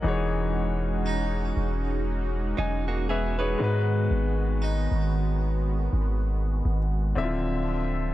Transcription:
Already playing: analog synth pad G#3 F#4, grand piano A#4 D#5
0.02 808-style bass E1, grand piano E3 D#4 F#4, analog synth pad C#4 D#4
0.07 grand piano G#4 C#5
1.06 harpsichord D#4
1.57 808-style bass E1
2.58 808-style bass E1, clean electric guitar F#3 D#4, grand piano D#5 G#5
2.88 clean electric guitar A#3 F#4
3.09 clean electric guitar B3 G#4, grand piano B4 E5
3.39 clean electric guitar D#4 B4, grand piano G#4 C#5
3.58 808-style bass G#2, analog synth pad D#3 B3, grand piano G#3 D#4 F#4
3.64 grand piano B4
4.11 808-style bass G#1
4.62 harpsichord D#4
4.91 808-style bass G#1
5.93 808-style bass G#1
6.65 808-style bass G#1
7.15 808-style bass D1, grand piano D3 C4 E4 E5, analog synth pad D3 F3 C4 E5
7.24 grand piano F4

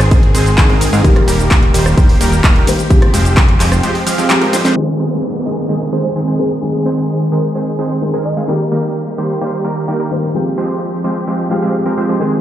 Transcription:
Already playing: felt piano D#3 G#3 C4 G#4 C5, string section D#3 G#3 C4 G#4
0.01 shaker
0.11 analog synth bass G#1, supersaw synth D#3 G#3 C4 G#4 C5, kick, closed hi-hat, ride, shaker
0.23 closed hi-hat
0.35 analog synth bass G#1, supersaw synth D#3 G#3 C4 G#4 C5, open hi-hat, ride, shaker
0.46 closed hi-hat, shaker
0.57 felt piano D#3 G#3 C4 G#4, kick, clap, closed hi-hat, ride, shaker
0.69 analog synth bass G#1, supersaw synth D#3 G#3 C4 G#4 A#4, closed hi-hat
0.81 open hi-hat, ride, shaker
0.93 analog synth bass G#2, supersaw synth D#3 G#3 C4 G#4 F5, closed hi-hat, shaker
1.03 analog synth bass D#1, felt piano D#3 G3 A#3 G4, supersaw synth D#3 G3 A#3 G4 A#4, string section G3 A#3 G4, kick, closed hi-hat, ride, shaker
1.16 cross-stick, closed hi-hat
1.28 analog synth bass D#1, supersaw synth D#3 G3 A#3 G4 A#4, open hi-hat, ride, shaker
1.39 closed hi-hat, shaker
1.51 kick, clap, closed hi-hat, ride, shaker
1.63 closed hi-hat
1.74 analog synth bass D#1, supersaw synth D#3 G3 A#3 G4 C5, open hi-hat, ride, shaker
1.86 cross-stick, shaker
1.97 analog synth bass D#1, supersaw synth D#3 G3 A#3 G4 C5, kick, closed hi-hat, ride, shaker
2.09 open hi-hat
2.21 analog synth bass D#1, supersaw synth D#3 G3 A#3 G4 A#4, open hi-hat, ride, shaker
2.32 closed hi-hat, shaker
2.44 analog synth bass D#1, supersaw synth D#3 G3 A#3 G4 A#4, kick, clap, closed hi-hat, ride, shaker
2.56 analog synth bass D#1, supersaw synth D#3 G3 A#3 G4 A#4, closed hi-hat
2.67 felt piano D#3 G3 A#3 C5, open hi-hat, ride, shaker
2.79 closed hi-hat, shaker
2.90 felt piano F3 G#3 C4 G4, string section F3 G#3 C4, kick, closed hi-hat, ride, shaker
3.02 cross-stick, closed hi-hat
3.14 analog synth bass F1, supersaw synth F3 G#3 C4 G4 C5, open hi-hat, ride, shaker
3.25 closed hi-hat, shaker
3.37 kick, clap, closed hi-hat, ride, shaker
3.49 closed hi-hat
3.60 analog synth bass F1, supersaw synth F3 G#3 C4 G4 C5, clap, open hi-hat, ride, shaker
3.72 cross-stick, closed hi-hat, shaker
3.83 supersaw synth F3 G#3 C4 G4 C5, closed hi-hat, ride, shaker
3.95 open hi-hat
4.07 supersaw synth F3 G#3 C4 G4 F5, open hi-hat, ride, shaker
4.18 supersaw synth F3 G#3 C4 G4 F5, closed hi-hat, shaker
4.29 felt piano F3 G#3 C4 G4, clap, closed hi-hat, ride, shaker
4.41 supersaw synth F3 G#3 C4 G4 A#4, closed hi-hat
4.53 supersaw synth F3 G#3 C4 G4 C5, snare, open hi-hat, ride, shaker
4.65 supersaw synth F3 G#3 C4 G4 C5, snare, closed hi-hat, shaker
4.75 felt piano D#3 G#3 C4 G#4, supersaw synth D#3 G#3 C4 G#4 C5, string section D#3 G#3 C4 G#4, downlifter
5.00 supersaw synth D#3 G#3 C4 G#4 C5
5.46 supersaw synth D#3 G#3 C4 G#4 D#5
5.69 supersaw synth D#3 G#3 C4 G#4 D#5
5.92 supersaw synth D#3 G#3 C4 G#4 C5, fm electric piano C5
6.04 fm electric piano C5
6.16 supersaw synth D#3 G#3 C4 G#4 C5
6.27 supersaw synth D#3 G#3 C4 G#4 C5
6.39 felt piano D#3 G#3 C4 C5, fm electric piano G#4
6.62 felt piano D#3 G#3 C4 G#4
6.86 supersaw synth D#3 G#3 C4 G#4 C5
7.32 supersaw synth D#3 G#3 C4 G#4 C5, fm electric piano A#4
7.55 supersaw synth D#3 G#3 C4 G#4 C5
7.79 supersaw synth D#3 G#3 C4 G#4 C5
8.01 felt piano D#3 G#3 C4 G#4
8.14 supersaw synth D#3 G#3 C4 G#4 A#4, fm electric piano C5
8.25 fm electric piano D#5
8.37 supersaw synth D#3 G#3 C4 G#4 F5
8.47 felt piano D#3 G3 A#3 G4, supersaw synth D#3 G3 A#3 G4 A#4, string section G3 A#3 G4
8.72 supersaw synth D#3 G3 A#3 G4 A#4
9.18 supersaw synth D#3 G3 A#3 G4 C5
9.41 supersaw synth D#3 G3 A#3 G4 C5
9.65 supersaw synth D#3 G3 A#3 G4 A#4
9.88 supersaw synth D#3 G3 A#3 G4 A#4
10.00 supersaw synth D#3 G3 A#3 G4 A#4
10.11 felt piano D#3 G3 A#3 C5
10.34 felt piano F3 G#3 C4 G4, string section F3 G#3 C4 G4
10.58 supersaw synth F3 G#3 C4 G4 C5
11.04 supersaw synth F3 G#3 C4 G4 C5
11.28 supersaw synth F3 G#3 C4 G4 C5
11.50 felt piano F3 G#3 C4 G4, supersaw synth F3 G#3 C4 G4 F5
11.62 supersaw synth F3 G#3 C4 G4 F5
11.86 supersaw synth F3 G#3 C4 G4 A#4
11.97 supersaw synth F3 G#3 C4 G4 C5
12.09 supersaw synth F3 G#3 C4 G4 C5
12.19 felt piano D#3 G#3 C4 G#4, string section D#3 G#4, supersaw synth D#3 G#3 C4 G#4 C5

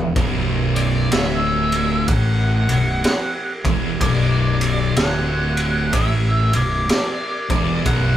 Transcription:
Already playing: fingered electric bass E1, distorted electric guitar E2
0.16 fingered electric bass B0, distorted electric guitar B1, kick, ride
0.75 lead electric guitar D5, ride
1.12 fingered electric bass D1, distorted electric guitar D2, lead electric guitar E5, snare, ride
1.72 ride
2.08 fingered electric bass A1, distorted electric guitar A2, lead electric guitar F#5, kick, ride
2.69 fingered electric bass B0, distorted electric guitar B1, ride
3.04 snare, ride
3.64 fingered electric bass E1, distorted electric guitar E2, kick, ride
4.00 fingered electric bass B0, distorted electric guitar B1, lead electric guitar D5, kick, ride
4.61 ride
4.96 fingered electric bass D1, distorted electric guitar D2, lead electric guitar F#5, snare, ride
5.57 ride
5.93 fingered electric bass A1, distorted electric guitar A2, lead electric guitar E5, kick, ride
6.53 fingered electric bass B0, distorted electric guitar B1, lead electric guitar D5, ride
6.89 lead electric guitar D5, snare, ride
7.49 fingered electric bass E1, distorted electric guitar E2, kick, ride
7.84 fingered electric bass B0, distorted electric guitar B1, lead electric guitar F#5, kick, ride

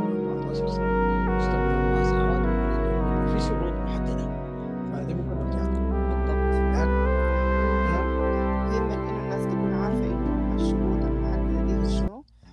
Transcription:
Already playing: analog synth pad E3 F#3 G#3 D#4 A#4
0.10 sub bass G#1, analog synth pad C#3
0.69 flugelhorn A#4
0.84 analog synth pad B3
1.28 flugelhorn F#4
2.44 flugelhorn E4
3.01 flugelhorn D#4
4.72 sub bass C2, analog synth pad C3
4.97 analog synth pad G3
5.34 flugelhorn E4
5.63 analog synth pad A4
5.91 analog synth pad E4, flugelhorn G4
6.77 flugelhorn B4
7.06 flugelhorn C5
8.20 flugelhorn G4
9.34 sub bass A1
9.93 handpan B3
10.26 handpan D4
10.60 handpan E4

